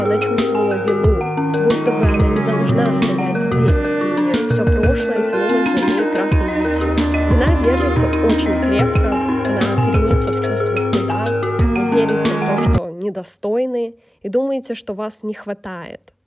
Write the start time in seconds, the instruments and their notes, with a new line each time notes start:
Already playing: ambient pad G#2 C4 F4 A#4, cello C4
0.05 synth bell G#4
0.22 synth bell G#4, closed hi-hat, claves
0.38 synth bell G4, snare, closed hi-hat
0.55 synth bell G#5
0.71 ambient pad D#3, synth bell A#4
0.88 synth bell F#4, closed hi-hat
1.04 synth bell F#4, kick, closed hi-hat
1.21 synth bell F#5
1.37 synth bell C#4
1.42 ambient pad F#3 G#3
1.54 synth bell A#4, closed hi-hat
1.70 cello D#4, synth bell F4, snare, closed hi-hat
1.80 ambient pad C#3
1.87 synth bell F#5
2.03 synth bell F#4, kick, claves
2.09 claves
2.14 claves
2.20 synth bell F#4, kick, closed hi-hat
2.36 cello C#4, synth bell F#4, closed hi-hat
2.53 synth bell F4
2.69 cello C4, synth bell F#4, mid tom
2.85 synth bell F#4, closed hi-hat
3.02 synth bell F4, snare, closed hi-hat, claves
3.18 synth bell F#5
3.35 cello A#3, synth bell A#4
3.51 synth bell F#4, closed hi-hat, mid tom
3.54 mid tom
3.56 mid tom
3.59 mid tom
3.61 mid tom
3.63 mid tom
3.66 cello D4, synth bell A#4, kick, closed hi-hat, mid tom
3.85 synth bell A#4
4.01 synth bell F4
4.17 synth bell D4, closed hi-hat
4.34 cello A#3, synth bell A4, snare, closed hi-hat
4.50 ambient pad C4, synth bell A#4, mid tom
4.67 synth bell A#4, kick
4.83 ambient pad F4 A5, synth bell A#4, kick, mid tom, claves
5.00 cello A3, synth bell A#4, closed hi-hat
5.16 synth bell A4
5.33 cello F4, synth bell A#4
5.49 synth bell C4, closed hi-hat
5.66 synth bell D4, snare, closed hi-hat, claves
5.77 snare
5.82 synth bell D4
5.88 snare
5.99 cello D#4, synth bell A#4
6.15 synth bell A#4, closed hi-hat
6.32 ambient pad D#2, synth bell D#4, kick, closed hi-hat, claves
6.48 synth bell D#5
6.65 synth bell A#4
6.81 synth bell G4, closed hi-hat
6.98 cello D4, synth bell D4, snare, closed hi-hat, shaker
7.00 closed hi-hat
7.02 closed hi-hat
7.05 closed hi-hat
7.07 closed hi-hat
7.09 closed hi-hat
7.12 synth bell D#5, closed hi-hat, claves
7.19 ambient pad A#4
7.31 synth bell D#4, kick
7.47 synth bell D#4, kick, closed hi-hat
7.63 synth bell D#4, cello F4, closed hi-hat
7.80 synth bell G4
7.96 cello D#4, synth bell D#4, mid tom
8.13 synth bell D#4, closed hi-hat, claves
8.29 synth bell D4, snare, closed hi-hat
8.46 synth bell D#5
8.62 ambient pad G#2, cello C4, synth bell C5
8.79 synth bell G#4, closed hi-hat, mid tom
8.95 synth bell G#4, kick, closed hi-hat, claves
9.12 synth bell G#5
9.28 synth bell D#4
9.45 synth bell C5, closed hi-hat
9.61 synth bell G4, snare, closed hi-hat, shaker
9.67 closed hi-hat
9.72 closed hi-hat
9.78 synth bell G#5, mid tom
9.94 synth bell G#4, kick, claves
10.11 synth bell G#4, kick, closed hi-hat, mid tom
10.22 closed hi-hat
10.27 synth bell G#4, closed hi-hat
10.33 closed hi-hat
10.44 synth bell C5, shaker
10.60 synth bell G#4
10.77 synth bell G#4, closed hi-hat, claves
10.93 synth bell G4, snare, closed hi-hat
11.10 synth bell G#5
11.26 ambient pad D#3, synth bell A#4, shaker
11.43 synth bell F#4, closed hi-hat
11.59 cello A#3, synth bell F#4, kick, closed hi-hat
11.76 synth bell F#5, claves
11.80 ambient pad G#3
11.92 cello G#3, synth bell C#4
12.05 ambient pad F#3 C#4, synth bell A#4, closed hi-hat
12.25 synth bell F4, snare, closed hi-hat, shaker
12.42 synth bell F#5
12.58 cello A#3, synth bell F#4
12.66 kick
12.74 synth bell F#4, kick, closed hi-hat